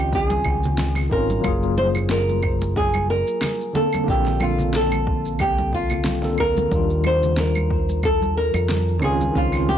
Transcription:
0.00 0.41 C#2 medium
0.00 1.10 D#3 medium
0.00 1.11 C4 medium
0.00 1.12 C#4 medium
0.00 1.13 F4 medium
0.00 0.14 G4 medium
0.13 0.26 G4 medium
0.13 kick loud
0.13 shaker medium
0.26 1.12 G#4 medium
0.30 muted conga medium
0.30 high conga medium
0.30 shaker soft
0.45 1.07 C#2 medium
0.45 kick medium
0.45 claves medium
0.63 low conga medium
0.63 shaker medium
0.78 snare loud
0.78 muted conga soft
0.78 high conga medium
0.78 shaker medium
0.96 snare soft
0.96 claves medium
0.96 shaker soft
1.10 1.39 G#1 medium
1.10 1.40 D#3 medium
1.10 1.40 C4 medium
1.10 1.41 C#4 medium
1.10 1.42 F4 medium
1.10 1.77 A#4 medium
1.10 kick medium
1.30 high conga medium
1.30 shaker medium
1.40 3.70 F#3 medium
1.40 3.71 A#3 medium
1.40 kick loud
1.40 muted conga medium
1.40 claves medium
1.45 3.22 F#1 medium
1.45 3.72 F4 medium
1.45 3.73 G#4 loud
1.45 shaker medium
1.63 shaker soft
1.77 1.86 C5 medium
1.77 high conga medium
1.95 muted conga soft
1.95 low conga medium
1.95 claves medium
1.95 shaker medium
2.10 2.77 A#4 medium
2.10 snare loud
2.10 shaker medium
2.29 high conga medium
2.29 shaker soft
2.43 kick loud
2.43 claves medium
2.62 muted conga medium
2.62 shaker medium
2.76 3.10 G#4 medium
2.76 kick loud
2.76 shaker medium
2.94 high conga medium
2.94 claves medium
2.94 shaker soft
3.10 3.72 A#4 medium
3.10 muted conga soft
3.27 shaker medium
3.42 snare loud
3.42 high conga medium
3.42 claves medium
3.42 shaker medium
3.61 shaker soft
3.73 4.03 D3 medium
3.73 4.04 A#3 medium
3.73 4.05 C4 medium
3.73 4.09 A4 medium
3.73 4.05 A4 medium
3.73 muted conga medium
3.73 low conga medium
3.93 high conga medium
3.93 claves medium
3.93 shaker medium
4.04 6.18 D3 medium
4.04 6.20 A#3 medium
4.08 5.40 A#1 medium
4.08 6.21 C4 medium
4.08 4.43 G4 medium
4.08 6.22 A4 medium
4.08 kick loud
4.08 shaker medium
4.26 snare soft
4.26 muted conga medium
4.26 shaker soft
4.40 4.75 F4 medium
4.40 high conga medium
4.40 claves medium
4.58 low conga medium
4.58 shaker medium
4.74 5.41 A4 medium
4.74 snare medium
4.74 shaker medium
4.92 muted conga medium
4.92 high conga medium
4.92 claves medium
4.92 shaker soft
5.07 kick loud
5.26 shaker medium
5.39 6.39 C2 medium
5.39 5.71 G4 medium
5.39 kick loud
5.39 muted conga soft
5.39 claves medium
5.39 shaker soft
5.58 high conga medium
5.58 shaker soft
5.73 6.41 F4 medium
5.73 kick medium
5.90 low conga medium
5.90 claves medium
5.90 shaker medium
6.04 snare loud
6.04 muted conga medium
6.04 high conga medium
6.04 shaker medium
6.22 6.67 D3 medium
6.22 6.68 A#3 medium
6.22 6.68 C4 medium
6.22 6.69 A4 medium
6.22 snare soft
6.22 shaker soft
6.38 6.67 D2 medium
6.38 7.06 A#4 medium
6.38 kick medium
6.38 claves medium
6.57 muted conga soft
6.57 high conga medium
6.57 shaker medium
6.68 8.50 D#2 medium
6.68 8.97 D#3 medium
6.68 8.98 G3 medium
6.68 kick loud
6.68 muted conga soft
6.68 shaker soft
6.73 8.99 D4 medium
6.73 9.01 F4 medium
6.90 shaker soft
7.04 7.39 C5 loud
7.04 high conga medium
7.04 claves medium
7.23 low conga medium
7.23 shaker medium
7.37 8.05 A#4 medium
7.37 snare medium
7.37 muted conga medium
7.37 shaker medium
7.55 high conga medium
7.55 claves medium
7.55 shaker soft
7.70 kick loud
7.89 muted conga soft
7.89 shaker medium
8.03 8.37 A4 medium
8.03 kick loud
8.03 claves medium
8.03 shaker medium
8.22 high conga medium
8.22 shaker soft
8.37 9.04 A#4 loud
8.54 9.02 F2 medium
8.54 muted conga medium
8.54 claves medium
8.54 shaker medium
8.69 snare medium
8.69 high conga medium
8.69 shaker medium
8.88 shaker soft
9.00 9.30 C#2 medium
9.00 9.30 D#3 medium
9.00 9.31 C4 medium
9.00 9.32 C#4 medium
9.00 9.32 F4 medium
9.00 muted conga soft
9.00 low conga medium
9.00 claves medium
9.04 9.37 G#4 medium
9.21 high conga medium
9.21 shaker medium
9.31 9.77 C#2 medium
9.31 9.77 D#3 medium
9.31 9.77 C4 medium
9.31 kick loud
9.36 9.77 C#4 medium
9.36 9.70 F4 medium
9.36 9.77 F4 loud
9.36 shaker soft
9.53 snare soft
9.53 claves medium
9.53 shaker soft
9.69 9.77 G4 medium
9.69 muted conga medium
9.69 high conga medium

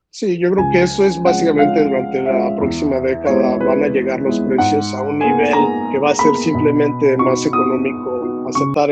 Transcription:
0.58 2.57 C#2 soft
0.58 1.28 G#5 medium
1.25 1.92 F3 soft
1.25 1.58 G#3 soft
1.25 1.59 C#4 soft
1.25 1.61 F#5 medium
1.59 2.25 G#3 soft
1.59 2.26 C#4 soft
1.59 2.26 F4 soft
1.59 2.23 F5 medium
2.26 2.61 G#3 soft
2.26 2.61 C#4 soft
2.26 2.61 F4 soft
2.26 2.90 E5 medium
2.60 4.55 E2 medium
3.26 3.59 G#3 soft
3.26 3.60 B3 soft
3.26 3.60 E4 soft
3.26 3.62 C#5 medium
3.60 4.24 G#3 soft
3.60 4.25 B3 soft
3.60 4.25 E4 soft
3.60 4.31 B4 medium
4.26 4.58 G#3 soft
4.26 4.58 B3 soft
4.26 4.58 E4 soft
4.58 6.50 G#2 medium
4.58 5.19 F#5 medium
5.21 5.55 A#3 soft
5.21 5.55 B3 soft
5.21 5.55 G#4 soft
5.21 5.52 G#5 medium
5.53 6.19 A#3 soft
5.53 6.20 B3 soft
5.53 6.20 G#4 soft
5.53 6.22 A#5 medium
6.19 6.53 A#3 soft
6.19 6.53 B3 soft
6.19 6.54 G#4 soft
6.19 6.82 B5 medium
6.55 8.51 B2 medium
7.19 7.52 B3 soft
7.19 7.52 D#4 soft
7.19 7.53 F#4 soft
7.19 7.54 C#6 medium
7.53 8.19 B3 soft
7.53 8.19 D#4 soft
7.53 8.19 F#4 soft
7.53 8.25 D#6 medium
8.21 8.54 B3 soft
8.21 8.54 D#4 soft
8.21 8.55 F#4 soft
8.55 8.74 C#3 soft
8.55 8.74 C#6 medium

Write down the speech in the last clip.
Sí, yo creo que eso es básicamente durante la próxima década van a llegar los precios a un nivel que va a ser simplemente más económico aceptar